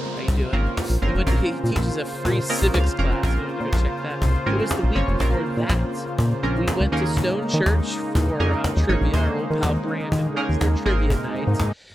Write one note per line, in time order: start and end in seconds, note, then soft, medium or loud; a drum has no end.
0.00 10.82 C#3 medium
0.00 0.12 A#3 medium
0.00 11.73 A#3 medium
0.00 0.12 C4 medium
0.00 0.12 C#4 medium
0.00 0.12 F4 medium
0.00 6.88 F4 medium
0.00 0.12 A#4 medium
0.00 6.88 C5 medium
0.00 cajon slap soft
0.00 downlifter medium
0.16 cajon slap soft
0.28 0.43 C2 loud
0.28 cajon bass loud
0.41 cajon slap soft
0.53 0.68 G#1 loud
0.53 0.94 A#3 medium
0.53 0.94 C4 medium
0.53 0.94 C#4 medium
0.53 0.94 F4 medium
0.53 0.94 A#4 loud
0.53 cajon slap soft
0.65 cajon slap soft
0.77 cajon bass loud
0.77 cajon slap loud
0.90 0.97 A#1 loud
0.90 cajon slap soft
1.02 1.09 G1 loud
1.02 1.22 A#3 medium
1.02 1.22 C4 medium
1.02 1.23 C#4 medium
1.02 1.23 F4 medium
1.02 1.23 A#4 medium
1.02 cajon slap soft
1.14 1.22 F1 loud
1.14 cajon slap soft
1.26 1.42 A#1 loud
1.26 2.08 A#3 medium
1.26 2.08 C4 medium
1.26 2.08 C#4 medium
1.26 2.08 F4 medium
1.26 2.09 A#4 loud
1.26 cajon bass loud
1.39 cajon slap soft
1.51 cajon slap soft
1.64 1.71 A#2 loud
1.64 cajon slap soft
1.76 1.91 A#1 loud
1.76 cajon bass loud
1.76 cajon slap loud
1.88 cajon slap soft
2.00 cajon slap soft
2.13 cajon slap soft
2.25 2.40 A#2 loud
2.25 cajon bass loud
2.37 cajon slap soft
2.49 2.90 A#3 medium
2.49 2.90 C4 medium
2.49 2.90 C#4 medium
2.49 2.91 F4 medium
2.49 2.91 A#4 medium
2.49 2.73 D#5 medium
2.49 cajon slap soft
2.62 2.69 A#1 loud
2.62 cajon slap soft
2.74 2.89 C#2 medium
2.74 2.97 F5 medium
2.74 cajon bass loud
2.74 cajon slap loud
2.98 3.14 F1 medium
2.98 3.19 A#3 medium
2.98 3.19 C4 medium
2.98 3.19 C#4 medium
2.98 3.19 F4 medium
2.98 3.19 A#4 medium
2.98 3.22 A#5 medium
2.98 cajon slap soft
3.11 cajon slap soft
3.23 3.38 A#1 loud
3.23 4.05 A#3 medium
3.23 4.05 C4 medium
3.23 4.05 C#4 medium
3.23 4.05 F4 medium
3.23 4.05 A#4 loud
3.23 cajon bass loud
3.36 cajon slap soft
3.48 cajon slap soft
3.60 3.68 A#2 loud
3.60 cajon slap soft
3.73 3.87 A#1 loud
3.73 cajon bass loud
3.73 cajon slap loud
3.85 cajon slap soft
3.97 cajon slap soft
4.09 cajon slap soft
4.22 4.37 C2 loud
4.22 cajon bass loud
4.34 cajon slap soft
4.46 4.61 G#1 loud
4.46 4.87 A#3 medium
4.46 4.87 C4 medium
4.46 4.87 C#4 medium
4.46 4.87 F4 medium
4.46 4.87 A#4 medium
4.46 cajon slap soft
4.59 cajon slap soft
4.71 cajon bass loud
4.71 cajon slap loud
4.83 4.91 A#1 medium
4.83 cajon slap soft
4.95 5.03 G1 loud
4.95 5.16 A#3 medium
4.95 5.16 C4 medium
4.95 5.16 C#4 medium
4.95 5.16 F4 medium
4.95 5.16 C#5 medium
4.95 cajon slap soft
5.08 5.15 F1 loud
5.08 cajon slap soft
5.20 5.35 A#1 loud
5.20 6.02 A#3 medium
5.20 6.02 C4 medium
5.20 6.02 C#4 medium
5.20 6.02 F4 medium
5.20 6.02 A#4 medium
5.20 cajon bass loud
5.33 cajon slap soft
5.45 cajon slap soft
5.57 5.64 A#2 loud
5.57 cajon slap soft
5.69 5.84 A#1 medium
5.69 cajon bass loud
5.69 cajon slap loud
5.82 cajon slap soft
5.94 cajon slap soft
6.06 cajon slap soft
6.19 6.33 A#2 loud
6.19 cajon bass loud
6.31 cajon slap soft
6.43 6.65 A#1 medium
6.43 6.84 A#3 medium
6.43 6.84 C4 medium
6.43 6.84 C#4 medium
6.43 6.84 F4 medium
6.43 6.84 A#4 medium
6.43 cajon slap soft
6.56 cajon slap soft
6.68 cajon bass loud
6.68 cajon slap loud
6.80 6.87 C#2 loud
6.80 cajon slap soft
6.92 7.22 D#2 loud
6.92 11.73 G#3 medium
6.92 7.74 A#3 medium
6.92 7.74 C#4 medium
6.92 10.82 D#4 medium
6.92 7.74 D#4 medium
6.92 7.74 G#4 medium
6.92 7.74 A#4 loud
6.92 cajon slap soft
7.05 cajon slap soft
7.17 cajon bass loud
7.29 cajon slap soft
7.42 cajon slap soft
7.54 7.61 D#3 loud
7.54 cajon slap soft
7.66 7.81 D#2 loud
7.66 cajon bass loud
7.66 cajon slap loud
7.79 cajon slap soft
7.91 cajon slap soft
8.03 cajon slap soft
8.15 8.30 D#2 medium
8.15 cajon bass loud
8.27 cajon slap soft
8.40 8.55 F2 loud
8.40 8.81 A#3 medium
8.40 8.81 C#4 medium
8.40 8.81 D#4 medium
8.40 8.81 G#4 medium
8.40 8.81 A#4 medium
8.40 cajon slap soft
8.52 cajon slap soft
8.64 cajon bass loud
8.64 cajon slap loud
8.77 8.84 D#2 medium
8.77 cajon slap soft
8.89 8.96 G#1 loud
8.89 9.09 A#3 medium
8.89 9.09 C#4 medium
8.89 9.09 D#4 medium
8.89 9.09 G#4 medium
8.89 9.10 C#5 medium
8.89 cajon slap soft
9.01 9.09 A#1 loud
9.01 cajon slap soft
9.13 9.28 D#2 loud
9.13 9.95 A#3 medium
9.13 9.95 C#4 medium
9.13 9.95 D#4 medium
9.13 9.95 G#4 medium
9.13 9.95 C5 loud
9.13 cajon bass loud
9.26 cajon slap soft
9.38 cajon slap soft
9.50 9.64 D#3 loud
9.50 cajon slap soft
9.63 9.78 D#2 medium
9.63 cajon bass loud
9.63 cajon slap loud
9.75 cajon slap soft
9.87 cajon slap soft
10.00 cajon slap soft
10.12 10.27 D#3 loud
10.12 cajon bass loud
10.24 cajon slap soft
10.36 10.77 A#3 medium
10.36 10.77 C#4 medium
10.36 10.77 D#4 medium
10.36 10.77 G#4 medium
10.36 10.78 A#4 loud
10.36 cajon slap soft
10.49 10.56 D#2 loud
10.49 cajon slap soft
10.61 10.76 D#2 medium
10.61 cajon bass loud
10.61 cajon slap loud
10.73 cajon slap soft
10.85 11.15 G#1 loud
10.85 11.73 C3 medium
10.85 11.67 A#3 medium
10.85 11.67 C4 medium
10.85 11.67 D#4 medium
10.85 11.73 D#4 medium
10.85 11.68 G#4 medium
10.85 11.68 A#4 loud
10.85 cajon slap soft
10.98 cajon slap soft
11.10 cajon bass loud
11.23 cajon slap soft
11.35 cajon slap soft
11.47 11.55 G#2 loud
11.47 cajon slap soft
11.60 11.73 G#1 loud
11.60 cajon bass loud
11.60 cajon slap loud